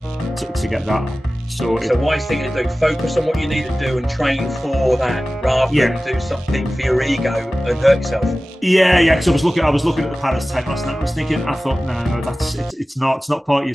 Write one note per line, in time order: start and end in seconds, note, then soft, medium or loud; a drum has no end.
0.00 0.41 A#1 medium
0.00 0.19 D#3 medium
0.20 0.86 F3 medium
0.20 0.32 A#3 medium
0.20 0.32 C#4 medium
0.20 0.33 F4 medium
0.20 bombo rim medium
0.20 high conga medium
0.20 high timbale medium
0.20 short guiro medium
0.37 bombo rim medium
0.37 high timbale medium
0.37 short guiro medium
0.55 0.83 F1 loud
0.55 0.67 G#3 medium
0.55 0.67 C4 medium
0.55 0.67 F4 medium
0.55 bombo low medium
0.55 bombo rim medium
0.55 high conga soft
0.55 high timbale medium
0.55 long guiro medium
0.90 1.18 C2 medium
0.90 1.14 G#3 medium
0.90 1.14 C4 medium
0.90 1.15 F4 medium
0.90 bombo rim medium
0.90 high conga medium
0.90 low conga medium
0.90 high timbale medium
0.90 low timbale medium
0.90 short guiro medium
1.07 bombo rim medium
1.07 high timbale medium
1.07 short guiro medium
1.24 1.81 A#1 medium
1.24 bombo low medium
1.24 bombo rim medium
1.24 high conga soft
1.24 high timbale medium
1.24 long guiro medium
1.59 1.92 F3 medium
1.59 1.72 A#3 medium
1.59 1.72 C#4 medium
1.59 1.72 F4 medium
1.59 bombo rim medium
1.59 high conga medium
1.59 high timbale medium
1.59 short guiro medium
1.77 bombo rim medium
1.77 high timbale medium
1.77 short guiro medium
1.94 2.22 C#2 medium
1.94 2.06 G#3 medium
1.94 2.11 G#3 medium
1.94 2.07 C#4 medium
1.94 2.07 F4 medium
1.94 bombo low medium
1.94 bombo rim medium
1.94 high conga soft
1.94 high timbale medium
1.94 long guiro medium
2.12 2.61 G#3 medium
2.29 2.57 G#1 medium
2.29 2.54 G#3 medium
2.29 2.54 C#4 medium
2.29 2.54 F4 medium
2.29 bombo rim medium
2.29 high conga medium
2.29 high timbale medium
2.29 short guiro medium
2.47 bombo rim medium
2.47 high timbale medium
2.47 short guiro medium
2.64 3.20 A#1 medium
2.64 2.72 F3 medium
2.64 bombo low medium
2.64 bombo rim medium
2.64 high conga soft
2.64 high timbale medium
2.64 long guiro medium
2.82 3.35 F3 medium
2.99 3.11 A#3 medium
2.99 3.12 C#4 medium
2.99 3.12 F4 medium
2.99 bombo rim medium
2.99 high conga medium
2.99 high timbale medium
2.99 short guiro medium
3.17 bombo rim medium
3.17 high timbale medium
3.17 short guiro medium
3.33 3.62 F1 loud
3.33 3.53 D#3 medium
3.33 3.46 G#3 medium
3.33 3.46 C4 medium
3.33 3.47 F4 medium
3.33 bombo low medium
3.33 bombo rim medium
3.33 high conga medium
3.33 high timbale medium
3.33 long guiro medium
3.51 3.87 F3 medium
3.51 low conga medium
3.69 3.97 C2 medium
3.69 3.93 G#3 medium
3.69 3.94 C4 medium
3.69 3.94 F4 medium
3.69 bombo low medium
3.69 bombo rim medium
3.69 high timbale medium
3.69 low timbale medium
3.69 short guiro medium
3.86 bombo rim medium
3.86 low conga medium
3.86 high timbale medium
3.86 short guiro medium
4.03 4.60 A#1 medium
4.03 4.11 C#3 medium
4.03 bombo low medium
4.03 bombo rim medium
4.03 high conga soft
4.03 high timbale medium
4.03 long guiro medium
4.21 4.29 D#3 medium
4.37 4.74 C#3 medium
4.37 4.51 A#3 medium
4.37 4.51 C#4 medium
4.37 4.51 F4 medium
4.37 bombo rim medium
4.37 high conga medium
4.37 high timbale medium
4.37 short guiro medium
4.56 bombo rim medium
4.56 high timbale medium
4.56 short guiro medium
4.72 5.02 C#2 loud
4.72 4.89 F3 medium
4.72 4.86 G#3 medium
4.72 4.86 C#4 medium
4.72 4.86 F4 medium
4.72 bombo low medium
4.72 bombo rim medium
4.72 high conga soft
4.72 high timbale medium
4.72 long guiro medium
4.89 4.97 F3 medium
5.07 5.37 G#1 medium
5.07 5.40 G#3 medium
5.07 5.33 G#3 medium
5.07 5.33 C#4 medium
5.07 5.33 F4 medium
5.07 bombo rim medium
5.07 high conga medium
5.07 high timbale medium
5.07 short guiro medium
5.26 bombo rim medium
5.26 high timbale medium
5.26 short guiro medium
5.43 5.99 A#1 medium
5.43 5.59 A#3 loud
5.43 bombo low medium
5.43 bombo rim medium
5.43 high conga soft
5.43 high timbale medium
5.43 long guiro medium
5.60 5.68 A#3 medium
5.78 6.44 F3 medium
5.78 5.90 A#3 medium
5.78 5.91 C#4 medium
5.78 5.91 F4 medium
5.78 bombo rim medium
5.78 high conga medium
5.78 high timbale medium
5.78 short guiro medium
5.96 bombo rim medium
5.96 high timbale medium
5.96 short guiro medium
6.13 6.41 F1 medium
6.13 6.25 G#3 medium
6.13 6.26 C4 medium
6.13 6.26 F4 medium
6.13 bombo low medium
6.13 bombo rim medium
6.13 high conga soft
6.13 high timbale medium
6.13 long guiro medium
6.31 6.47 D#5 medium
6.48 6.76 C2 medium
6.48 6.73 G#3 medium
6.48 6.73 C4 medium
6.48 6.73 D#4 medium
6.48 6.65 F5 medium
6.48 bombo low medium
6.48 bombo rim medium
6.48 high conga medium
6.48 low conga medium
6.48 high timbale medium
6.48 low timbale medium
6.48 short guiro medium
6.66 6.82 C5 medium
6.66 bombo rim medium
6.66 low conga medium
6.66 high timbale medium
6.66 short guiro medium
6.83 7.39 A#1 medium
6.83 6.99 C#3 medium
6.83 bombo low medium
6.83 bombo rim medium
6.83 high conga soft
6.83 high timbale medium
6.83 long guiro medium
7.00 7.17 D#3 medium
7.17 7.53 C#3 medium
7.17 7.30 A#3 medium
7.17 7.30 C#4 medium
7.17 7.30 F4 medium
7.17 bombo rim medium
7.17 high conga medium
7.17 high timbale medium
7.17 short guiro medium
7.35 bombo rim medium
7.35 high timbale medium
7.35 short guiro medium
7.52 7.80 C#2 loud
7.52 7.69 F3 loud
7.52 7.65 G#3 medium
7.52 7.65 C#4 medium
7.52 7.65 F4 medium
7.52 bombo low medium
7.52 bombo rim medium
7.52 high conga soft
7.52 high timbale medium
7.52 long guiro medium
7.70 7.86 D#3 medium
7.87 8.15 C2 medium
7.87 7.95 F3 medium
7.87 8.12 G#3 medium
7.87 8.12 C#4 medium
7.87 8.12 F4 medium
7.87 bombo rim medium
7.87 high conga medium
7.87 high timbale medium
7.87 short guiro medium
8.04 8.21 F3 medium
8.04 bombo rim medium
8.04 high timbale medium
8.04 short guiro medium
8.21 8.35 A#1 medium
8.21 8.30 F3 medium
8.21 8.34 A#3 loud
8.21 8.34 C#4 medium
8.21 8.34 F4 medium
8.21 bombo low medium
8.21 high conga medium
8.21 high timbale loud
8.21 long guiro medium
8.92 9.05 A#1 medium
8.92 9.00 F3 medium
8.92 9.03 A#3 medium
8.92 9.03 C#4 medium
8.92 9.03 F4 medium
8.92 bombo low loud
8.92 high conga medium
8.92 high timbale medium
8.92 long guiro medium
9.09 9.23 A#1 medium
9.09 9.18 F3 medium
9.09 9.21 A#3 medium
9.09 9.21 C#4 medium
9.09 9.21 F4 medium
9.09 bombo low medium
9.09 high conga medium
9.09 high timbale medium
9.09 long guiro medium
9.27 9.40 A#1 medium
9.27 9.35 F3 medium
9.27 9.38 A#3 medium
9.27 9.38 C#4 medium
9.27 9.38 F4 medium
9.27 bombo low medium
9.27 high conga loud
9.27 high timbale loud
9.27 long guiro loud
9.62 10.18 A#1 medium
9.62 9.81 C#3 medium
9.62 bombo low medium
9.62 bombo rim medium
9.62 high conga soft
9.62 high timbale medium
9.62 long guiro medium
9.79 9.98 D#3 medium
9.97 10.31 C#3 medium
9.97 10.09 A#3 medium
9.97 10.09 C#4 medium
9.97 10.09 F4 medium
9.97 bombo rim medium
9.97 high conga medium
9.97 high timbale medium
9.97 short guiro medium
10.14 bombo rim medium
10.14 high timbale medium
10.14 short guiro medium
10.31 10.59 C#2 loud
10.31 10.39 F3 medium
10.31 10.44 G#3 medium
10.31 10.44 C#4 medium
10.31 10.44 F4 medium
10.31 bombo low medium
10.31 bombo rim medium
10.31 high conga soft
10.31 high timbale medium
10.31 long guiro medium
10.49 10.57 F3 medium
10.66 10.94 G#1 medium
10.66 10.91 G#3 medium
10.66 10.99 G#3 loud
10.66 10.91 C#4 medium
10.66 10.91 F4 medium
10.66 bombo rim medium
10.66 high conga medium
10.66 high timbale medium
10.66 short guiro medium
10.84 bombo rim medium
10.84 high timbale medium
10.84 short guiro medium
11.01 11.57 A#1 medium
11.01 11.10 F3 loud
11.01 bombo low medium
11.01 bombo rim medium
11.01 high conga soft
11.01 high timbale medium
11.01 long guiro medium
11.19 11.39 D#3 medium
11.35 12.06 F3 medium
11.35 11.48 A#3 medium
11.35 11.48 C#4 medium
11.35 11.48 F4 medium
11.35 bombo rim medium
11.35 high conga medium
11.35 high timbale medium
11.35 short guiro medium
11.53 bombo rim medium
11.53 high timbale medium
11.53 short guiro medium
11.71 11.99 F1 loud
11.71 11.83 G#3 medium
11.71 11.83 C4 medium
11.71 11.83 F4 medium
11.71 bombo low medium
11.71 bombo rim medium
11.71 high conga soft
11.71 high timbale medium
11.71 long guiro medium
12.05 12.33 C2 medium
12.05 12.30 G#3 medium
12.05 12.30 C4 medium
12.05 12.30 F4 medium
12.05 12.22 C5 medium
12.05 bombo low medium
12.05 bombo rim medium
12.05 high conga medium
12.05 low conga medium
12.05 high timbale medium
12.05 short guiro medium
12.23 12.39 A#4 medium
12.23 bombo rim medium
12.23 high timbale medium
12.23 short guiro medium
12.40 12.71 A#1 medium
12.40 12.48 D#3 loud
12.40 bombo low medium
12.40 bombo rim medium
12.40 high conga soft
12.40 high timbale medium
12.40 long guiro medium
12.58 12.71 F3 loud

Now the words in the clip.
to, to get that so It's a wise thing to do. Focus on what you need to do and train for that, rather yeah. than do something for your ego and hurt yourself. Yeah, yeah. Because I was looking, I was looking at the Paris ten last night. I was thinking, I thought, no, that's it's it's not it's not part of your